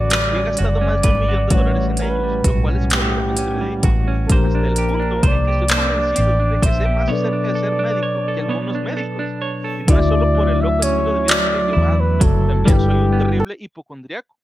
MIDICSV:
0, 0, Header, 1, 6, 480
1, 0, Start_track
1, 0, Key_signature, 2, "major"
1, 0, Tempo, 930233
1, 780, Time_signature, 6, 3, 24, 8
1, 6939, End_track
2, 0, Start_track
2, 0, Title_t, "Flugelhorn"
2, 0, Program_c, 0, 56
2, 0, Note_on_c, 0, 74, 88
2, 309, Note_off_c, 0, 74, 0
2, 318, Note_on_c, 0, 74, 98
2, 797, Note_on_c, 0, 73, 82
2, 805, Note_off_c, 0, 74, 0
2, 970, Note_off_c, 0, 73, 0
2, 1039, Note_on_c, 0, 71, 90
2, 1349, Note_off_c, 0, 71, 0
2, 1517, Note_on_c, 0, 67, 87
2, 2028, Note_off_c, 0, 67, 0
2, 2201, Note_on_c, 0, 69, 65
2, 2234, Note_on_c, 0, 70, 90
2, 2242, Note_off_c, 0, 69, 0
2, 2719, Note_on_c, 0, 74, 98
2, 2727, Note_off_c, 0, 70, 0
2, 2949, Note_off_c, 0, 74, 0
2, 2954, Note_on_c, 0, 74, 102
2, 3433, Note_on_c, 0, 76, 87
2, 3441, Note_off_c, 0, 74, 0
2, 3672, Note_on_c, 0, 74, 91
2, 3680, Note_off_c, 0, 76, 0
2, 4626, Note_off_c, 0, 74, 0
2, 5107, Note_on_c, 0, 74, 102
2, 5474, Note_on_c, 0, 76, 92
2, 5482, Note_off_c, 0, 74, 0
2, 5589, Note_on_c, 0, 73, 95
2, 5597, Note_off_c, 0, 76, 0
2, 5832, Note_on_c, 0, 74, 106
2, 5840, Note_off_c, 0, 73, 0
2, 6192, Note_on_c, 0, 71, 92
2, 6200, Note_off_c, 0, 74, 0
2, 6311, Note_on_c, 0, 69, 86
2, 6319, Note_off_c, 0, 71, 0
2, 6546, Note_off_c, 0, 69, 0
2, 6548, Note_on_c, 0, 67, 94
2, 6883, Note_off_c, 0, 67, 0
2, 6912, Note_on_c, 0, 69, 94
2, 6939, Note_off_c, 0, 69, 0
2, 6939, End_track
3, 0, Start_track
3, 0, Title_t, "Tine electric piano"
3, 0, Program_c, 1, 4
3, 0, Control_c, 1, 64, 127
3, 0, Note_on_c, 1, 50, 51
3, 0, Note_on_c, 1, 55, 55
3, 0, Note_on_c, 1, 66, 51
3, 0, Note_on_c, 1, 69, 50
3, 0, Note_on_c, 1, 71, 54
3, 753, Note_off_c, 1, 55, 0
3, 755, Note_off_c, 1, 50, 0
3, 757, Note_off_c, 1, 66, 0
3, 761, Note_off_c, 1, 69, 0
3, 764, Note_off_c, 1, 71, 0
3, 777, Note_on_c, 1, 45, 58
3, 781, Note_on_c, 1, 55, 53
3, 787, Control_c, 1, 64, 0
3, 789, Note_on_c, 1, 61, 53
3, 797, Note_on_c, 1, 78, 55
3, 801, Note_on_c, 1, 71, 65
3, 887, Control_c, 1, 64, 127
3, 2198, Note_off_c, 1, 45, 0
3, 2200, Note_off_c, 1, 55, 0
3, 2204, Note_off_c, 1, 61, 0
3, 2208, Note_off_c, 1, 78, 0
3, 2210, Note_off_c, 1, 71, 0
3, 2213, Note_on_c, 1, 58, 57
3, 2218, Note_on_c, 1, 53, 53
3, 2226, Control_c, 1, 64, 0
3, 2230, Note_on_c, 1, 62, 52
3, 2236, Note_on_c, 1, 67, 55
3, 2243, Note_on_c, 1, 72, 70
3, 2316, Control_c, 1, 64, 127
3, 3636, Note_off_c, 1, 58, 0
3, 3639, Note_off_c, 1, 53, 0
3, 3644, Note_off_c, 1, 62, 0
3, 3647, Note_off_c, 1, 67, 0
3, 3650, Note_on_c, 1, 47, 62
3, 3651, Note_off_c, 1, 72, 0
3, 3658, Note_on_c, 1, 54, 55
3, 3665, Note_on_c, 1, 62, 57
3, 3667, Control_c, 1, 64, 0
3, 3671, Note_on_c, 1, 69, 52
3, 3681, Note_on_c, 1, 71, 65
3, 3749, Control_c, 1, 64, 127
3, 5074, Note_off_c, 1, 47, 0
3, 5078, Note_off_c, 1, 54, 0
3, 5082, Note_off_c, 1, 62, 0
3, 5085, Note_off_c, 1, 69, 0
3, 5090, Note_off_c, 1, 71, 0
3, 5092, Note_on_c, 1, 50, 67
3, 5097, Note_on_c, 1, 57, 57
3, 5107, Control_c, 1, 64, 0
3, 5107, Note_on_c, 1, 64, 61
3, 5113, Note_on_c, 1, 66, 62
3, 5121, Note_on_c, 1, 76, 71
3, 5200, Control_c, 1, 64, 127
3, 6515, Note_off_c, 1, 50, 0
3, 6518, Note_off_c, 1, 57, 0
3, 6523, Note_off_c, 1, 64, 0
3, 6526, Note_off_c, 1, 66, 0
3, 6527, Note_on_c, 1, 55, 67
3, 6530, Note_off_c, 1, 76, 0
3, 6533, Note_on_c, 1, 62, 59
3, 6540, Note_on_c, 1, 64, 63
3, 6546, Control_c, 1, 64, 0
3, 6547, Note_on_c, 1, 69, 59
3, 6554, Note_on_c, 1, 71, 76
3, 6642, Control_c, 1, 64, 127
3, 6939, Note_off_c, 1, 55, 0
3, 6939, Note_off_c, 1, 62, 0
3, 6939, Note_off_c, 1, 64, 0
3, 6939, Note_off_c, 1, 69, 0
3, 6939, Note_off_c, 1, 71, 0
3, 6939, End_track
4, 0, Start_track
4, 0, Title_t, "Clean electric guitar"
4, 0, Program_c, 2, 27
4, 0, Note_on_c, 2, 55, 75
4, 0, Note_on_c, 2, 61, 59
4, 0, Note_on_c, 2, 66, 53
4, 0, Note_on_c, 2, 71, 59
4, 54, Note_off_c, 2, 55, 0
4, 56, Note_on_c, 2, 55, 67
4, 61, Note_off_c, 2, 71, 0
4, 63, Note_on_c, 2, 71, 59
4, 178, Note_off_c, 2, 61, 0
4, 180, Note_on_c, 2, 61, 49
4, 299, Note_off_c, 2, 66, 0
4, 302, Note_on_c, 2, 66, 54
4, 417, Note_off_c, 2, 61, 0
4, 419, Note_on_c, 2, 61, 57
4, 533, Note_off_c, 2, 71, 0
4, 535, Note_on_c, 2, 71, 63
4, 661, Note_off_c, 2, 66, 0
4, 663, Note_on_c, 2, 66, 56
4, 778, Note_on_c, 2, 45, 73
4, 779, Note_off_c, 2, 66, 0
4, 781, Note_on_c, 2, 66, 66
4, 894, Note_off_c, 2, 55, 0
4, 896, Note_on_c, 2, 55, 51
4, 912, Note_off_c, 2, 61, 0
4, 1027, Note_on_c, 2, 61, 54
4, 1042, Note_off_c, 2, 71, 0
4, 1151, Note_off_c, 2, 55, 0
4, 1153, Note_on_c, 2, 55, 55
4, 1257, Note_off_c, 2, 66, 0
4, 1263, Note_on_c, 2, 66, 60
4, 1380, Note_off_c, 2, 61, 0
4, 1386, Note_on_c, 2, 61, 50
4, 1499, Note_off_c, 2, 45, 0
4, 1502, Note_off_c, 2, 66, 0
4, 1510, Note_on_c, 2, 45, 71
4, 1516, Note_on_c, 2, 66, 55
4, 1631, Note_off_c, 2, 55, 0
4, 1633, Note_on_c, 2, 55, 52
4, 1740, Note_off_c, 2, 61, 0
4, 1746, Note_on_c, 2, 61, 50
4, 1861, Note_off_c, 2, 55, 0
4, 1864, Note_on_c, 2, 55, 58
4, 1976, Note_off_c, 2, 66, 0
4, 1982, Note_on_c, 2, 66, 66
4, 2097, Note_off_c, 2, 61, 0
4, 2103, Note_on_c, 2, 61, 57
4, 2224, Note_off_c, 2, 55, 0
4, 2226, Note_on_c, 2, 58, 79
4, 2229, Note_on_c, 2, 72, 69
4, 2269, Note_off_c, 2, 66, 0
4, 2270, Note_off_c, 2, 61, 0
4, 2273, Note_off_c, 2, 45, 0
4, 2347, Note_on_c, 2, 62, 56
4, 2467, Note_on_c, 2, 67, 53
4, 2576, Note_off_c, 2, 62, 0
4, 2578, Note_on_c, 2, 62, 60
4, 2693, Note_off_c, 2, 72, 0
4, 2699, Note_on_c, 2, 72, 63
4, 2818, Note_off_c, 2, 67, 0
4, 2824, Note_on_c, 2, 67, 55
4, 2939, Note_off_c, 2, 72, 0
4, 2940, Note_off_c, 2, 58, 0
4, 2946, Note_on_c, 2, 58, 74
4, 2948, Note_on_c, 2, 72, 58
4, 3052, Note_off_c, 2, 62, 0
4, 3054, Note_on_c, 2, 62, 56
4, 3167, Note_off_c, 2, 67, 0
4, 3174, Note_on_c, 2, 67, 52
4, 3299, Note_off_c, 2, 62, 0
4, 3301, Note_on_c, 2, 62, 65
4, 3413, Note_off_c, 2, 72, 0
4, 3420, Note_on_c, 2, 72, 64
4, 3531, Note_off_c, 2, 67, 0
4, 3537, Note_on_c, 2, 67, 64
4, 3650, Note_off_c, 2, 58, 0
4, 3652, Note_on_c, 2, 59, 82
4, 3657, Note_off_c, 2, 72, 0
4, 3659, Note_on_c, 2, 73, 70
4, 3706, Note_off_c, 2, 67, 0
4, 3779, Note_off_c, 2, 62, 0
4, 3781, Note_on_c, 2, 62, 57
4, 3897, Note_on_c, 2, 69, 56
4, 4018, Note_off_c, 2, 62, 0
4, 4020, Note_on_c, 2, 62, 63
4, 4140, Note_off_c, 2, 73, 0
4, 4142, Note_on_c, 2, 73, 67
4, 4271, Note_off_c, 2, 69, 0
4, 4273, Note_on_c, 2, 69, 55
4, 4376, Note_off_c, 2, 59, 0
4, 4382, Note_on_c, 2, 59, 72
4, 4387, Note_off_c, 2, 73, 0
4, 4389, Note_on_c, 2, 73, 61
4, 4512, Note_off_c, 2, 62, 0
4, 4514, Note_on_c, 2, 62, 54
4, 4626, Note_off_c, 2, 69, 0
4, 4628, Note_on_c, 2, 69, 57
4, 4740, Note_off_c, 2, 62, 0
4, 4742, Note_on_c, 2, 62, 61
4, 4856, Note_off_c, 2, 73, 0
4, 4858, Note_on_c, 2, 73, 67
4, 4974, Note_off_c, 2, 69, 0
4, 4976, Note_on_c, 2, 69, 62
4, 5102, Note_on_c, 2, 50, 89
4, 5149, Note_off_c, 2, 59, 0
4, 5340, Note_on_c, 2, 54, 62
4, 5582, Note_off_c, 2, 62, 0
4, 5584, Note_on_c, 2, 61, 61
4, 5813, Note_off_c, 2, 54, 0
4, 5819, Note_on_c, 2, 54, 67
4, 6050, Note_off_c, 2, 69, 0
4, 6053, Note_on_c, 2, 64, 63
4, 6289, Note_off_c, 2, 54, 0
4, 6295, Note_on_c, 2, 54, 66
4, 6528, Note_off_c, 2, 54, 0
4, 6530, Note_on_c, 2, 55, 87
4, 6545, Note_off_c, 2, 73, 0
4, 6590, Note_off_c, 2, 61, 0
4, 6772, Note_on_c, 2, 59, 61
4, 6908, Note_off_c, 2, 50, 0
4, 6939, Note_off_c, 2, 55, 0
4, 6939, Note_off_c, 2, 59, 0
4, 6939, Note_off_c, 2, 64, 0
4, 6939, End_track
5, 0, Start_track
5, 0, Title_t, "Fingered electric bass"
5, 0, Program_c, 3, 33
5, 0, Note_on_c, 3, 33, 78
5, 280, Note_off_c, 3, 33, 0
5, 311, Note_on_c, 3, 30, 80
5, 525, Note_off_c, 3, 30, 0
5, 543, Note_on_c, 3, 32, 81
5, 761, Note_off_c, 3, 32, 0
5, 783, Note_on_c, 3, 33, 96
5, 1241, Note_off_c, 3, 33, 0
5, 1265, Note_on_c, 3, 35, 78
5, 1962, Note_off_c, 3, 35, 0
5, 1984, Note_on_c, 3, 33, 81
5, 2201, Note_off_c, 3, 33, 0
5, 2224, Note_on_c, 3, 34, 85
5, 2681, Note_off_c, 3, 34, 0
5, 2705, Note_on_c, 3, 36, 85
5, 3162, Note_off_c, 3, 36, 0
5, 3191, Note_on_c, 3, 33, 75
5, 3405, Note_off_c, 3, 33, 0
5, 3423, Note_on_c, 3, 34, 87
5, 3641, Note_off_c, 3, 34, 0
5, 5105, Note_on_c, 3, 38, 110
5, 6042, Note_off_c, 3, 38, 0
5, 6071, Note_on_c, 3, 40, 93
5, 6285, Note_off_c, 3, 40, 0
5, 6305, Note_on_c, 3, 30, 94
5, 6522, Note_off_c, 3, 30, 0
5, 6543, Note_on_c, 3, 31, 107
5, 6939, Note_off_c, 3, 31, 0
5, 6939, End_track
6, 0, Start_track
6, 0, Title_t, "Drums"
6, 53, Note_on_c, 9, 42, 61
6, 63, Note_on_c, 9, 39, 103
6, 105, Note_off_c, 9, 42, 0
6, 115, Note_off_c, 9, 39, 0
6, 294, Note_on_c, 9, 42, 50
6, 345, Note_off_c, 9, 42, 0
6, 534, Note_on_c, 9, 42, 69
6, 537, Note_on_c, 9, 36, 83
6, 585, Note_off_c, 9, 42, 0
6, 588, Note_off_c, 9, 36, 0
6, 776, Note_on_c, 9, 42, 64
6, 778, Note_on_c, 9, 36, 100
6, 828, Note_off_c, 9, 42, 0
6, 830, Note_off_c, 9, 36, 0
6, 1016, Note_on_c, 9, 42, 47
6, 1068, Note_off_c, 9, 42, 0
6, 1261, Note_on_c, 9, 36, 83
6, 1261, Note_on_c, 9, 42, 66
6, 1313, Note_off_c, 9, 36, 0
6, 1313, Note_off_c, 9, 42, 0
6, 1498, Note_on_c, 9, 42, 61
6, 1508, Note_on_c, 9, 39, 108
6, 1549, Note_off_c, 9, 42, 0
6, 1560, Note_off_c, 9, 39, 0
6, 1737, Note_on_c, 9, 42, 49
6, 1788, Note_off_c, 9, 42, 0
6, 1977, Note_on_c, 9, 42, 70
6, 1978, Note_on_c, 9, 36, 89
6, 2028, Note_off_c, 9, 42, 0
6, 2030, Note_off_c, 9, 36, 0
6, 2216, Note_on_c, 9, 42, 63
6, 2217, Note_on_c, 9, 36, 103
6, 2268, Note_off_c, 9, 42, 0
6, 2269, Note_off_c, 9, 36, 0
6, 2456, Note_on_c, 9, 42, 48
6, 2508, Note_off_c, 9, 42, 0
6, 2699, Note_on_c, 9, 36, 91
6, 2700, Note_on_c, 9, 42, 68
6, 2751, Note_off_c, 9, 36, 0
6, 2751, Note_off_c, 9, 42, 0
6, 2933, Note_on_c, 9, 42, 64
6, 2944, Note_on_c, 9, 39, 110
6, 2985, Note_off_c, 9, 42, 0
6, 2995, Note_off_c, 9, 39, 0
6, 3178, Note_on_c, 9, 42, 53
6, 3229, Note_off_c, 9, 42, 0
6, 3418, Note_on_c, 9, 36, 91
6, 3421, Note_on_c, 9, 42, 67
6, 3470, Note_off_c, 9, 36, 0
6, 3473, Note_off_c, 9, 42, 0
6, 5099, Note_on_c, 9, 36, 112
6, 5099, Note_on_c, 9, 42, 76
6, 5150, Note_off_c, 9, 36, 0
6, 5151, Note_off_c, 9, 42, 0
6, 5585, Note_on_c, 9, 42, 84
6, 5637, Note_off_c, 9, 42, 0
6, 5822, Note_on_c, 9, 42, 72
6, 5832, Note_on_c, 9, 39, 120
6, 5873, Note_off_c, 9, 42, 0
6, 5884, Note_off_c, 9, 39, 0
6, 6301, Note_on_c, 9, 36, 96
6, 6301, Note_on_c, 9, 42, 76
6, 6352, Note_off_c, 9, 36, 0
6, 6353, Note_off_c, 9, 42, 0
6, 6540, Note_on_c, 9, 36, 111
6, 6542, Note_on_c, 9, 42, 70
6, 6592, Note_off_c, 9, 36, 0
6, 6594, Note_off_c, 9, 42, 0
6, 6939, End_track
0, 0, End_of_file